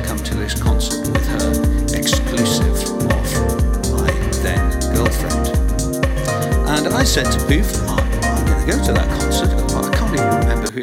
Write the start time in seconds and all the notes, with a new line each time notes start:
Already playing: C2 C4 D#4 A4 D#5, swell
0.07 high conga, cabasa
0.18 cabasa
0.32 muted conga, low conga, cabasa
0.56 low conga, cabasa
0.66 A#3 C4 F4 A4 D5, kick, muted conga, cabasa
0.81 cabasa
0.91 D4, open hi-hat
1.04 muted conga, high conga, low conga, cabasa
1.15 C4, kick, cross-stick, cabasa
1.28 D4, high conga, cabasa
1.39 C2 A#3 A4 D5, open hi-hat, muted conga
1.54 cabasa
1.64 G1 C4, kick, cabasa
1.78 muted conga, low conga, cabasa
1.88 A#1, open hi-hat, high conga
2.03 cabasa
2.12 C4, kick, cross-stick, cabasa
2.26 C5, muted conga, high conga, cabasa
2.37 A#3 C4 A4 D5, mid tom, open hi-hat
2.51 A#4, high conga, cabasa
2.61 A#3 G4 A4 D5, kick, muted conga, cabasa
2.75 G3, cabasa
2.86 C4, open hi-hat
3.00 muted conga, high conga, low conga, cabasa
3.10 kick, cross-stick, mid tom, cabasa
3.24 C5, high conga, cabasa
3.35 C2 A#3 C4 A4 D5, mid tom, open hi-hat, muted conga
3.49 cabasa
3.59 G1, kick, high conga, cabasa
3.73 G3, muted conga, cabasa
3.83 C2 G4, open hi-hat, low conga
3.98 G4, high conga, cabasa
4.08 kick, cross-stick, cabasa
4.21 C2, muted conga, low conga, cabasa
4.32 C4, open hi-hat
4.46 C4, low conga, cabasa
4.56 C2 A#3 C4 F4 A#4 D#5, kick, muted conga, cabasa
4.71 cabasa
4.81 D#4, open hi-hat
4.94 muted conga, high conga, low conga, cabasa
5.05 C4, kick, cross-stick, cabasa
5.19 D#4, high conga, cabasa
5.30 C2 A#3 F4 D#5, open hi-hat, muted conga
5.44 cabasa
5.54 G1 C4, kick, cabasa
5.68 muted conga, low conga, cabasa
5.79 A#1, open hi-hat, high conga
5.93 cabasa
6.03 C4, kick, cross-stick, cabasa
6.17 C5, muted conga, high conga, cabasa
6.27 A#3 C4 F4 D#5, mid tom, open hi-hat
6.41 A#4, high conga, cabasa
6.52 A#3 F4 G4 D#5, kick, muted conga, cabasa
6.66 G3, cabasa
6.76 C4, open hi-hat
6.90 muted conga, high conga, low conga, cabasa
7.00 kick, cross-stick, mid tom, cabasa
7.14 C5, high conga, cabasa
7.25 C2 A#3 C4 F4 D#5, mid tom, open hi-hat, muted conga
7.39 cabasa
7.49 G1, kick, high conga, cabasa
7.63 G3, muted conga, cabasa
7.73 A#1 A#4, open hi-hat, low conga
7.88 G1 C4, high conga, cabasa
7.98 A#3, kick, cross-stick, cabasa
8.12 muted conga, low conga, cabasa
8.22 C2 A#3 C4 F4 D#5, open hi-hat
8.36 D#4, low conga, cabasa
8.47 G3 A#3 C4 F4 G4 D5 F5, kick, muted conga, cabasa
8.61 cabasa
8.71 D4, open hi-hat
8.86 muted conga, high conga, low conga, cabasa
8.95 C4, kick, cross-stick, cabasa
9.10 D4, high conga, cabasa
9.20 C2 A#3 G4 F5, open hi-hat, muted conga
9.34 C5, cabasa
9.44 G1 C4, kick, cabasa
9.58 muted conga, low conga, cabasa
9.69 A#1, open hi-hat, high conga
9.83 cabasa
9.93 C4, kick, cross-stick, cabasa
10.07 muted conga, high conga, cabasa
10.17 A#3 C4 G4 F5, mid tom, open hi-hat
10.31 A#4, high conga, cabasa
10.42 A#3 G4 F5, kick, muted conga, cabasa
10.56 G3, cabasa